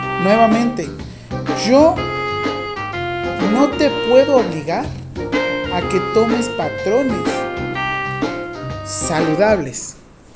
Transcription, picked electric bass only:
X:1
M:4/4
L:1/16
Q:"Swing" 1/4=124
K:Cm
V:1 name="Picked electric bass" clef=bass
C,,2 E,,2 D,,2 E,,2 B,,,2 C,,4 =E,,,2 | F,,,2 G,,,4 A,,,2 F,,,2 A,,,3 z B,,, A,,, | B,,,2 A,,,4 B,,,2 F,,,2 A,,,3 B,,, =E,,,2 | F,,,2 G,,,4 A,,,2 F,,,2 A,,,4 C,,2- |
C,,2 C,,2 B,,,3 C,, G,,,2 B,,,4 =E,,,2 |]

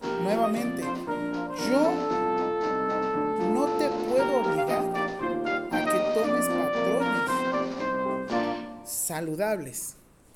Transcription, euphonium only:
X:1
M:2/4
L:1/8
Q:1/4=116
K:Bb
V:1 name="Euphonium"
G2 F2 | D2 D2 | F2 E2 | D F3 |
G4 | F2 E2 | D C B, z | C2 E z |
z4 |]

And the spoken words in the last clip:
nuevamente. Yo no te puedo obligar a que tomes patrones saludables.